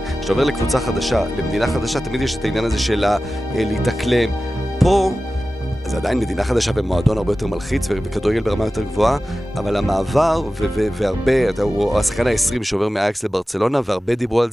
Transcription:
Already playing: sub bass D#1, trombone section A#2 G3, french horn section A#3 D#4, analog synth pad A#3 G4 A#4 D#5, violin section A#4 G5
0.08 analog synth bass D#2, taiko low
0.34 double bass section D#2, cello section D#2, tuba D#2, analog synth bass D#3, viola section D#4
0.61 double bass section D#2, analog synth bass D#2, tuba D#2, cello section D#2, viola section D#4, taiko
0.87 double bass section D#2, tuba D#2, analog synth bass D#2, cello section D#2, viola section D#4
1.13 analog synth bass D#2, taiko low
1.39 double bass section D#2, tuba D#2, cello section D#2, analog synth bass D#3, viola section D#4
1.66 analog synth bass D#2, tuba D#2, double bass section D#2, cello section D#2, viola section D#4
1.92 analog synth bass D#3
2.19 analog synth bass D#2, taiko low
2.44 tuba D#2, double bass section D#2, cello section D#2, analog synth bass D#3, viola section D#4
2.70 analog synth bass C2, double bass section C2, sub bass C2, tuba C2, cello section C2, trombone section C3 G3, french horn section A#3 D#4, analog synth pad C4 G4 A#4 D#5, viola section D#4, violin section A#4 G5, taiko
2.97 tuba C2, analog synth bass C2, double bass section C2, cello section C2, viola section D#4
3.24 analog synth bass C2, taiko low
3.50 tuba C2, cello section C2, double bass section C2, analog synth bass C3, viola section D#4
3.76 tuba C2, analog synth bass C2, double bass section C2, cello section C2, viola section D#4
4.03 analog synth bass C3
4.29 analog synth bass C2, taiko low
4.55 tuba C2, double bass section C2, cello section C2, analog synth bass C3, viola section D#4
4.81 analog synth bass C2, cello section C2, tuba C2, double bass section C2, viola section D#4, taiko
5.07 tuba C2, analog synth bass C2, double bass section C2, cello section C2, viola section D#4
5.34 analog synth bass C2, taiko low
5.60 tuba C2, double bass section C2, cello section C2, analog synth bass C3, viola section D#4
5.86 tuba C2, double bass section C2, cello section C2, analog synth bass C2, viola section D#4
6.13 analog synth bass C3
6.39 analog synth bass C2, taiko low
6.65 tuba C2, double bass section C2, cello section C2, analog synth bass C3, viola section D#4
6.91 double bass section F1, sub bass F1, analog synth bass F2, cello section F2, trombone section C3 G3, french horn section C4 F4, viola section C4, analog synth pad C4 G4 C5 F5, violin section C5 G5, taiko, impact
7.18 double bass section F1, cello section F2, analog synth bass F3, viola section F3
7.44 double bass section F1, cello section F2, analog synth bass F3, viola section G3, taiko mid
7.71 double bass section F1, analog synth bass F2, cello section F2, viola section C4, taiko
7.97 double bass section F1, analog synth bass F2, cello section F2, viola section F3, taiko mid
8.23 double bass section F1, analog synth bass F2, cello section F2, viola section G3
8.49 double bass section F1, analog synth bass F2, cello section F2, viola section C4, taiko
8.75 double bass section F1, analog synth bass F2, cello section F2, viola section F3
9.02 double bass section F1, analog synth bass F2, cello section F2, viola section C4, taiko
9.28 double bass section F1, cello section F2, analog synth bass F3, viola section F3
9.55 double bass section F1, cello section F2, analog synth bass F3, viola section G3, taiko mid
9.81 double bass section F1, analog synth bass F2, cello section F2, viola section C4, taiko
10.08 double bass section F1, analog synth bass F2, cello section F2, viola section F3, taiko mid
10.34 double bass section F1, analog synth bass F2, cello section F2, viola section G3
10.60 double bass section F1, analog synth bass F2, cello section F2, viola section C4, taiko
10.87 double bass section F1, analog synth bass F2, cello section F2, viola section F3
11.12 sub bass F1, double bass section F1, analog synth bass F2, cello section F2, trombone section C3, analog synth pad C4 F4 A#4 D5, viola section C4, french horn section D4, violin section A#4 D5, taiko
11.39 double bass section F1, cello section F2, analog synth bass F3, viola section F3
11.66 double bass section F1, cello section F2, analog synth bass F3, viola section A#3, taiko mid
11.92 double bass section F1, analog synth bass F2, cello section F2, viola section C4, taiko
12.18 double bass section F1, analog synth bass F2, cello section F2, trombone section F3, viola section F3, french horn section A#3, taiko mid
12.45 double bass section F1, analog synth bass F2, cello section F2, viola section A#3

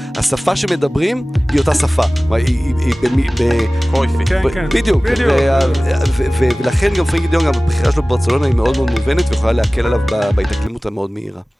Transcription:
Already playing: ambient pad C#3 C#4 D#4 C#5 F#5, synth texture A#3 A#5, upright piano C#4
0.15 closed hi-hat
0.23 closed hi-hat
0.37 closed hi-hat
0.68 closed hi-hat
1.35 sub bass D#2, ambient pad D#3, kick, sub drop
1.49 cross-stick
1.58 ambient pad F4, closed hi-hat
1.68 ambient pad A#4, cross-stick
1.74 upright piano D#4
1.80 cross-stick
2.02 ambient pad A#5, closed hi-hat
2.16 closed hi-hat
2.47 kick, closed hi-hat
2.92 cross-stick, closed hi-hat
3.06 cross-stick, closed hi-hat
3.12 sub bass D#2, upright piano A#3, kick
3.28 cross-stick
3.37 closed hi-hat
3.49 upright piano C#4, cross-stick
3.59 cross-stick
3.82 closed hi-hat
3.95 upright piano A#3, closed hi-hat
4.26 kick, closed hi-hat
4.49 sub bass D#1
4.71 sub bass A#1, cross-stick, closed hi-hat
4.85 ambient pad G#5, closed hi-hat
4.94 sub bass D#2, kick
5.07 upright piano G#3, cross-stick
5.16 closed hi-hat
5.30 cross-stick
5.38 upright piano C#4, cross-stick
5.61 closed hi-hat
5.74 upright piano F4, closed hi-hat
6.05 kick, closed hi-hat
6.50 cross-stick, closed hi-hat
6.64 cross-stick, closed hi-hat
6.73 sub bass D#2, kick
6.86 cross-stick
6.95 closed hi-hat
7.09 cross-stick
7.17 cross-stick
7.40 closed hi-hat
7.48 upright piano F4
7.54 closed hi-hat
7.85 sub bass A#1, kick, closed hi-hat
7.99 sub bass F2
8.30 cross-stick, closed hi-hat
8.43 closed hi-hat
8.52 sub bass C#2, ambient pad C#3, kick
8.66 upright piano C#5, cross-stick
8.74 ambient pad B3 C#4, closed hi-hat
8.88 cross-stick
8.96 ambient pad C#5, cross-stick
9.17 ambient pad D#4, closed hi-hat
9.33 closed hi-hat
9.64 kick, closed hi-hat
9.84 upright piano B4
10.08 cross-stick, closed hi-hat
10.22 cross-stick, closed hi-hat
10.31 sub bass C#2, kick
10.44 cross-stick
10.53 closed hi-hat

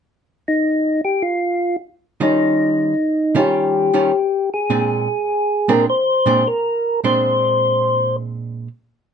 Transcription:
0.48 tonewheel organ D#4
1.05 tonewheel organ G4
1.22 tonewheel organ F4
2.20 hollow-body jazz guitar D#3 G3 C#4 F4, tonewheel organ D#4
3.35 hollow-body jazz guitar D#3 G3 C#4 F4, tonewheel organ G4
3.93 hollow-body jazz guitar D#3 G3 C#4 F4
4.54 tonewheel organ G#4
4.70 hollow-body jazz guitar A#2 G#3 C4 D4
5.68 hollow-body jazz guitar A#2 G#3 C4 D4, tonewheel organ A#4
5.90 tonewheel organ C5
6.26 hollow-body jazz guitar A#2 G#3 C4 D4
6.47 tonewheel organ A#4
7.04 hollow-body jazz guitar A#2 G#3 C4 D4, tonewheel organ C5

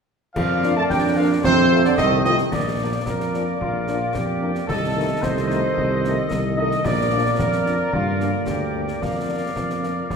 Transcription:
0.35 tuba F2, euphonium F3, woodwind section A#4 D5, trumpet section F5, concert bass drum, crash
0.63 french horn section A#3 D4 F4, snare
0.76 euphonium A3, trumpet section A5
0.89 tuba F2, euphonium G3, trombone section D4, trumpet section G5, concert bass drum, snare
1.16 euphonium F3, french horn section A#3 D4 F4, trumpet section F5
1.43 tuba F2, euphonium C3, trombone section C4, woodwind section A4 C5, trumpet section C5, concert bass drum, snare
1.71 french horn section A3 C4 F4
1.85 euphonium D3, trumpet section D5, snare
1.97 tuba C2, euphonium D#3, trombone section A3, woodwind section A4 C5, trumpet section D#5, concert bass drum, snare
2.24 french horn section A3 C4 F4, trumpet section D#5, snare
2.38 snare
2.51 tuba A#1, trombone section F3 A#3, woodwind section A#4 D5, trumpet section D5, concert bass drum, snare, crash
2.80 french horn section F3 A#3 D4
3.06 tuba F2, trumpet section A#4, concert bass drum, snare
3.20 snare
3.34 french horn section F3 A#3 D4, snare
3.60 tuba A#1, trumpet section F4, concert bass drum
3.88 french horn section F3 A#3 D4, snare
4.14 tuba F2, trumpet section G4, concert bass drum, snare
4.42 french horn section F3 A#3 D4
4.55 snare
4.67 tuba C2, trombone section D#3 A3, woodwind section A4 D#5, trumpet section A4, concert bass drum, snare
4.97 french horn section D#3 A3 D#4
5.22 tuba C2, trumpet section C5, concert bass drum, snare
5.37 snare
5.47 french horn section D#3 A3 D#4, trumpet section C5, snare
5.77 tuba C2, concert bass drum
6.04 french horn section D#3 A3 D#4, snare
6.31 tuba C2, concert bass drum, snare
6.56 french horn section D#3 A3 D#4, trumpet section D#5
6.71 snare
6.85 tuba A#1, trombone section F3 A#3, woodwind section A#4 D5, trumpet section D5, concert bass drum, snare, crash
7.12 french horn section F3 A#3 D4
7.39 tuba F2, trumpet section A#4, concert bass drum, snare
7.53 snare
7.66 french horn section F3 A#3 D4, snare
7.93 tuba G2, trombone section D3, trumpet section F4, concert bass drum
8.20 french horn section G3 A#3 D4, snare
8.47 tuba D2, trumpet section G4, concert bass drum, snare
8.75 french horn section G3 A#3 D4
8.88 snare
9.01 tuba F2, trombone section F3 A#3, woodwind section A#4 F5, trumpet section D5, concert bass drum, snare
9.29 french horn section A#3 D4
9.56 tuba F2, concert bass drum, snare
9.70 snare
9.83 french horn section A#3 D4, snare
10.10 tuba F2, trombone section A3, woodwind section A4, concert bass drum, snare

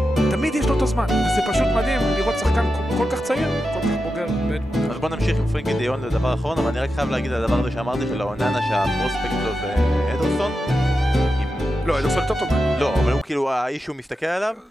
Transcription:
Already playing: upright bass D2, steel-string acoustic guitar C5
0.16 steel-string acoustic guitar D3 A3 C4 F#4 A4 D5
0.61 upright bass A1, steel-string acoustic guitar D3 A3 C4 F#4 A4
1.08 steel-string acoustic guitar D3 A3 C4 F#4 A4, violin F#5
1.53 upright bass G1, steel-string acoustic guitar D3 F#3 B3 D4 G4, violin E5
1.82 violin D5
1.99 steel-string acoustic guitar D3 F#3 B3 D4 G4
2.44 upright bass D2, steel-string acoustic guitar D3 F#3 B3 D4 G4, violin A4
2.89 steel-string acoustic guitar D3 F#3 B3 D4 G4, violin B4
3.35 upright bass G#1, steel-string acoustic guitar D3 G#3 B3 E4 G#4, violin D5
3.65 violin E5
3.82 steel-string acoustic guitar D3 G#3 B3 E4 G#4
4.27 upright bass C2, steel-string acoustic guitar D3 G#3 B3 E4 G#4
4.73 upright bass B1, steel-string acoustic guitar D3 G#3 B3 E4 G#4
5.18 upright bass A1, steel-string acoustic guitar E3 G3 C#4 E4 A4
5.64 upright bass A1, steel-string acoustic guitar E3 G3 C#4 E4 A4
6.10 upright bass B1, steel-string acoustic guitar E3 G3 C#4 E4 A4
6.56 upright bass C#2, steel-string acoustic guitar E3 G3 C#4 E4 A4
7.01 upright bass D2, steel-string acoustic guitar D3 G3 C4 D4 G4
7.47 upright bass C2, steel-string acoustic guitar D3 G3 C4 D4 G4
7.93 upright bass B1, steel-string acoustic guitar D3 G3 C4 D4 G4
8.38 upright bass A1, steel-string acoustic guitar D3 G3 C4 D4 G4, violin A5
8.84 upright bass G1, steel-string acoustic guitar D3 F#3 B3 D4 G4, violin G5
9.15 violin F#5
9.30 steel-string acoustic guitar D3 F#3 B3 D4 G4
9.76 upright bass D2, steel-string acoustic guitar D3 F#3 B3 D4 G4, violin B4
10.22 steel-string acoustic guitar D3 F#3 B3 D4 G4 A4, violin D5
10.67 upright bass C2, steel-string acoustic guitar C3 D#3 G3 C4 G4 A4 B4, violin F#5
10.98 violin G5
11.13 steel-string acoustic guitar C3 D#3 G3 C4 G4 A4
11.58 upright bass G1, steel-string acoustic guitar C3 D#3 G3 C4 G4 A4
12.04 steel-string acoustic guitar C3 D#3 G3 C4 G4 A4, violin F#5
12.34 violin F#5
12.49 upright bass D2, steel-string acoustic guitar D3 A3 C4 F#4 A4 C5, violin E5
12.80 violin D5
12.95 upright bass C2, steel-string acoustic guitar D3 A3 C4 F#4 A4

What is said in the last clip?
תמיד יש לו את הזמן, וזה פשוט מדהים לראות שחקן כל- כל כך צעיר וכל כך בוגר באיזו תבונה. אז בוא נמשיך עם פרנקי דה יונג לדבר אחרון, אבל אני רק חייב להגיד על הדבר הזה שאמרתי, של האוננה שה prospect שלו זה אדרסון. עם... לא, אדרסון יותר טוב ממנו. לא, אבל הוא כאילו האיש שהוא מסתכל עליו.